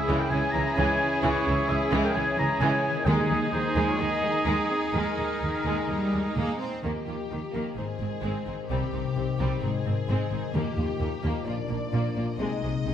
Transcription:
Already playing: C#3 E3 G#3 C#4 E4 G#4 E5
0.07 C#2 C#3 E3 G#3
0.19 A#4 G5
0.30 C#2 C#3 E3 G#3 C#5 G#5
0.52 C#2 C#3 E3 G#3 C#5 A#5
0.74 C#2 C#3 E3 C#5 G#5
0.79 G#3
1.21 C#2 C#3 E3 G#3 E4 C#5
1.45 C#2 C#3 E3 G#3
1.68 C#2 C#3 E3 G#3 G#4 E5
1.91 C#2 C#3 E3 G#3
2.04 A#4 G5
2.14 C#2 C#3 E3 G#3 C#5 G#5
2.36 C#2 C#3 E3 G#3 C#5 A#5
2.60 C#2 C#3 E3 G#3 C#5 G#5
2.89 D#3
2.93 A#3
2.98 D#4
3.03 G#3 D#4 G#4 G#5
3.07 D#2 D#3 G#3 D#4 G#4
3.30 D#2 D#3 G#3
3.52 D#2 D#3 G#3 D#4 C5
3.75 D#2 D#3 G#3
3.87 F4 C#5
3.98 D#2 D#3 G#3 G#4 D#5
4.22 D#2 D#3 G#3
4.45 D#2 D#3 G#3
4.70 C4 G#4
4.92 D#2 D#3 G#3 D#4 A#4
5.18 D#2 D#3 G#3
5.42 D#2 D#3 G#3
5.65 D#2 G#3
5.89 D#2 G3 G#3
6.13 D#2 G#3
6.26 G#3
6.35 D#2 G#3 A#3
6.60 C4
6.83 D#2 D#3 F3 A#3 G4
7.06 D#2 D#3 A#3 D#4 F4
7.29 D#2 D#3 A#3 D#4 F4
7.52 D#2 D#3 A#3 D#4
7.76 G#1 G#2 D#3 C4 D#4 G#4 C5
7.99 G#1 G#2 D#3 C4
8.21 G#1 G#2 G#3 C4 D#4
8.46 G#1 G#2 D#3 C4 D#4
8.69 C2 C3 G3 C4 G4
8.92 C2 C3 C4 D#4
9.16 C2 C3 C4 D#4
9.39 C2 C3 G3 C4
9.62 G#1 G#2 C4 D#4 G#4
9.85 G#1 G#2 D#3 C4
10.08 G#1 G#2 G#3 C4 D#4
10.31 G#1 G#2 D#3 C4 D#4
10.54 D#2 D#3 F3 A#3 G4
10.77 D#2 A#3 D#4 F4
10.99 D#2 A#3 D#4 F4
11.23 D#2 A#3 D#4
11.46 A#1 A#2 A#3 D4 F4 D5
11.69 A#1 A#2 A#3 D4
11.92 A#1 A#2 A#3 D4
12.16 A#1 A#2 A#3 F4
12.38 C2 C3 G#3 C4 D#4 D#5
12.62 C2 C3 G#3 C4 G#4
12.85 C2 C3 G#3 D#4

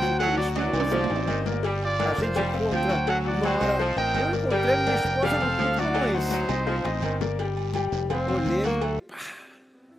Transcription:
Already playing: D2 C5 G5
0.01 F#3 F#4 F#5, high conga, low agogo, short guiro
0.18 F#3 A4 F#5, cowbell, high conga, low agogo, long guiro
0.37 F#3 F#4 D5 F#5
0.55 F#3 F#4 D5, cowbell, high conga, high timbale, low agogo, short guiro
0.73 C2 C4 D#4 C5, low agogo, short guiro
0.80 high timbale
0.92 F3, cowbell, low timbale, long guiro
1.04 low timbale
1.10 A1 C4 D#4 C5, high conga, low agogo
1.16 low timbale
1.27 G1 D#3, cowbell, high conga, low agogo, short guiro
1.46 A#3 A#4 D5, cowbell, high conga, short guiro
1.52 low timbale
1.63 G3 G4 G5, cowbell, high conga, low agogo, long guiro
1.82 F4 D5, high conga, low agogo
2.00 D3 A#3 A#4 D5, cowbell, high conga, low agogo, short guiro
2.18 F1 F4 C5, cowbell, short guiro
2.36 G3 G4 G5, cowbell, high conga, low conga, low agogo, long guiro
2.54 C4 C5 F5, high conga, low agogo
2.71 D2 F3 C5 G5, cowbell, high conga, low timbale, short guiro
2.89 F#3 F#4 F#5, low agogo, short guiro
3.07 F#3 A4 F#5, cowbell, low agogo, long guiro
3.25 F#3 F#4 D5 F#5, high conga
3.43 F#3 F#4 C5, cowbell, high conga, low agogo, short guiro
3.61 C2 C4 C5 D#5, low agogo, short guiro
3.79 F3, cowbell, high conga, long guiro
3.96 A1 C4 A#4 C5 D#5 G5, high conga, low agogo
4.14 G1 D#3, cowbell, high conga, low timbale, low agogo, short guiro
4.33 A#3 A#4 D5, cowbell, high conga, short guiro
4.51 G3 G4 A#4 G5, cowbell, high conga, low agogo, long guiro
4.69 high conga, low agogo
4.87 D3 A#3 A#4 D5, cowbell, high conga, low agogo, short guiro
5.05 F1, cowbell, high conga, short guiro
5.22 G3 G4 A4 F5 G5, cowbell, high conga, low conga, low agogo, long guiro
5.41 C4 C5 F5, high conga, low conga, low agogo
5.58 D2 F3, cowbell, high conga, low timbale, short guiro
5.76 F#3 F#4 D5 F#5, high conga, low agogo, short guiro
5.94 F#3, cowbell, high conga, low agogo, long guiro
6.12 F#3 D#4 F#4 C5 F#5, high conga
6.31 F#3, cowbell, high conga, low agogo, short guiro
6.49 C2 C4 C5 D#5, high bongo, low agogo, short guiro
6.66 F3, cowbell, high bongo, long guiro
6.84 A1 C4 C5 D#5, low bongo, high conga, low agogo
7.02 G1 D#3, cowbell, high conga, low agogo, short guiro
7.21 A#3 A#4 D5, cowbell, low bongo, high conga, short guiro
7.39 G3 G4 G5, cowbell, high conga, low agogo, long guiro
7.56 high conga, low agogo
7.74 G3 G4 G5, cowbell, high conga, low agogo, short guiro
7.92 F1, cowbell, short guiro
8.10 C4 C5 F5, cowbell, high conga, low conga, low agogo, long guiro
8.28 C4 C5 F5, high conga, low conga, low agogo
8.46 D2, cowbell, high conga, short guiro
8.64 F#3 A#3 F#4 F#5, high conga, low agogo, short guiro
8.82 A3, cowbell, low agogo, long guiro

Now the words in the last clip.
futura esposa, a gente encontra nora. Eu encontrei minha esposa num culto como esse. Olhei, pá,